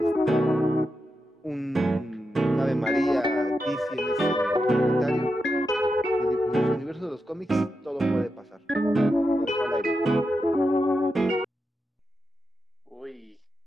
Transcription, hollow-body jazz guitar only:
0.27 B2 D#3 A3 C#4
1.75 F#2 E3 A3 C#4
2.35 B2 D#3 A3 C#4
4.19 E3 G#3 D4 F#4
4.69 B2 D#3 A3 C#4
6.53 B2 D#3 A3 C#4
7.49 G#2 F#3 C4 D#4
8.00 G#2 F#3 C4 D#4
8.95 C#3 G#3 B3 E4
10.05 C#3 G#3 B3 E4
11.15 F#3 A#3 E4 G#4

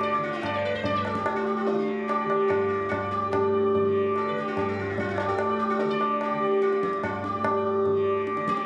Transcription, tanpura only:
Already playing: D2 A2 D3
0.18 D3
0.70 D2
1.23 A2
1.72 D3
2.25 D3
2.76 D2
3.27 A2
3.79 D3
4.30 D3
4.80 D2
5.31 A2
5.84 D3
6.33 D3
6.84 D2
7.35 A2
7.86 D3
8.37 D3

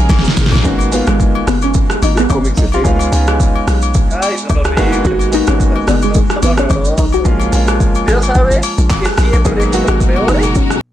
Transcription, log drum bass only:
0.09 A#1
0.37 G#1
0.52 A#1
0.65 G#1
1.07 G#1
1.47 F#1
2.02 G#1
2.30 G#1
2.57 B1
2.85 C#2
3.12 C#2
3.67 B1
4.50 C#2
4.77 G#1
5.05 G#1
5.48 G#1
5.87 F#1
6.42 G#1
6.70 G#1
6.98 B1
7.25 A#1
7.52 A#1
8.07 G#1
8.35 A#1
8.50 G#1
8.78 A#1
8.90 G#1
9.18 A#1
9.33 A#1
9.45 G#1
9.88 G#1
10.28 F#1

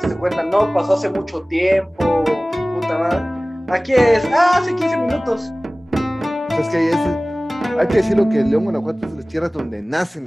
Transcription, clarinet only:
2.00 D4
2.28 E4
2.56 F#4
2.84 E4
3.12 C4
3.96 D4
4.24 E4
4.53 F#4
4.82 E4
5.08 C4
5.15 B3
5.23 C4
5.92 C4
6.23 D4
6.51 E4
6.92 D4
7.62 B3
7.91 A#3
8.05 A3

